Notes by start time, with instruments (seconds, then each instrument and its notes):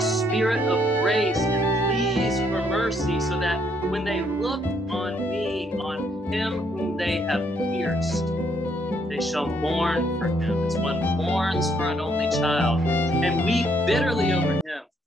Already playing: grand piano A2, cello F#4
0.02 violin E5
0.29 violin F#5
0.54 grand piano C4 D4 D5, cello A4, violin F#5
1.35 grand piano B1 B3 D4 D5, cello G4, violin G5
1.62 violin A5
1.90 violin G5
2.16 grand piano C2 G3 E4 C5, cello E4, violin F#5
2.45 violin E5
2.72 violin C5
2.99 grand piano D2, cello F#4, violin A4
3.82 grand piano F#3 D4 A4, cello F#4
4.09 cello E4
4.22 cello D4
4.51 cello C4
4.63 grand piano G2, violin E5
4.92 grand piano G3 B4, violin D5
5.18 cello B3, grand piano D4 B4, violin E5
5.45 grand piano D4 B4, violin D5
5.71 grand piano G3 B4, violin C5
5.97 cello B3, grand piano D4 B4, violin B4
6.24 grand piano F#2, violin A4
6.51 grand piano A3 A4, violin C5
6.78 cello A3, grand piano D4 A4, violin D5
7.05 grand piano G2, violin E5
7.32 grand piano G3 B4, violin D5
7.58 cello B3, grand piano B3 B4, violin G5
7.84 grand piano E2, violin E5
8.12 grand piano G3 B4, violin B4
8.38 grand piano B3 B4, cello B3, violin C5
8.65 grand piano B3 B4, violin B4
8.90 grand piano G3 B4, violin A4
9.18 grand piano B3 B4, cello B3, violin G4
9.43 grand piano D#2, violin F#4
9.70 grand piano F#3 B4, violin A4
9.96 grand piano B3 B4, cello B3, violin B4
10.21 grand piano E2, violin C5
10.48 grand piano G3 B4, violin B4
10.74 cello G3, grand piano B3 B4, violin E5
11.01 grand piano F2, violin G5
11.26 grand piano A3 A4, violin F5
11.53 cello D3, grand piano D4 A4, violin G5
11.79 grand piano D4 A4, violin F5
12.06 grand piano A3 A4, violin E5
12.31 cello D3, grand piano D4 A4, violin D5
12.58 grand piano E2, violin G5
12.86 grand piano C4 G4, violin F5
13.12 cello C3, grand piano E4 G4, violin G5
13.37 grand piano F2, violin F5
13.64 grand piano C4 A4, violin E5
13.90 cello D3, grand piano D4 A4, violin D5
14.16 grand piano F#2, cello D#3, violin F#5
14.43 grand piano C4 A4, violin D5
14.57 cello F#3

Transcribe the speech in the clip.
spirit of grace and pleas for mercy, so that when they look on me, on him whom they have pierced, they shall mourn for him as one mourns for an only child, and weep bitterly over him